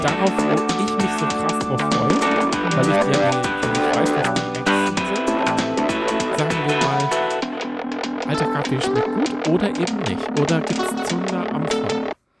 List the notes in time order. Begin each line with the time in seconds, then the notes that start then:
Already playing: D6
0.07 A3 D4 F#4 A4 D5 F#5, kick, closed hi-hat, cabasa
0.27 closed hi-hat
0.38 D2, cabasa
0.57 cross-stick, cabasa
0.69 snare, closed hi-hat, cabasa
0.88 closed hi-hat
0.99 A3 D4 F#4 A4, kick, cabasa
1.18 closed hi-hat, cabasa
1.30 kick, closed hi-hat, cabasa
1.49 closed hi-hat
1.60 kick, cabasa
1.78 D2, cabasa
1.91 snare, closed hi-hat, cabasa
2.10 F#1, closed hi-hat
2.13 closed hi-hat
2.16 closed hi-hat
2.19 closed hi-hat, cabasa
2.22 A3 D4 F#4 A4, closed hi-hat
2.27 closed hi-hat
2.31 closed hi-hat
2.36 closed hi-hat
2.41 cabasa
2.52 G1 B3 D4 G4 B4 G5, kick, closed hi-hat, cabasa
2.71 G2, closed hi-hat
2.83 cabasa
3.01 cross-stick, cabasa
3.14 snare, closed hi-hat, cabasa
3.32 closed hi-hat
3.44 B3 D4 G4 B4, kick, cabasa
3.62 D2, kick, closed hi-hat, cabasa
3.75 closed hi-hat, cabasa
3.93 closed hi-hat
4.05 snare, cabasa
4.24 B1, cabasa
4.36 snare, closed hi-hat, cabasa
4.55 closed hi-hat
4.66 G2 B3 D4 G4 B4, cabasa
4.86 cabasa
4.97 C4 E4 G4 A4 B4 E5 A5, kick, closed hi-hat, cabasa
5.16 closed hi-hat
5.27 A1, cabasa
5.46 A1, cross-stick, closed hi-hat, cabasa
5.57 snare, closed hi-hat, cabasa
5.77 D2, closed hi-hat
5.89 A1 E4 F#4 A4 B4, kick, cabasa
6.08 closed hi-hat, cabasa
6.20 B1 F#5 B5, kick, closed hi-hat, cabasa
6.38 closed hi-hat
6.50 E4 F#4 A4 B4, kick, cabasa
6.69 E4 F#4 A4 B4, cabasa
6.81 snare, closed hi-hat, cabasa
7.00 closed hi-hat
7.11 E4 F#4 A4 B4, cabasa
7.30 closed hi-hat, cabasa
7.42 E1 B3 E4 G4 D5, closed hi-hat
7.61 closed hi-hat
7.92 cross-stick, closed hi-hat
8.04 closed hi-hat
8.22 closed hi-hat
8.34 A4
8.65 closed hi-hat
8.83 G4, closed hi-hat
8.95 A4
9.26 closed hi-hat
9.45 closed hi-hat
9.75 closed hi-hat
9.87 D1 A3 D4 F#4, closed hi-hat
10.06 closed hi-hat
10.37 cross-stick, closed hi-hat
10.49 closed hi-hat
10.67 closed hi-hat
10.70 closed hi-hat
10.73 closed hi-hat
10.76 F#4, closed hi-hat
10.97 F#4
11.09 closed hi-hat
11.28 closed hi-hat
11.71 A4, closed hi-hat
11.89 A4, closed hi-hat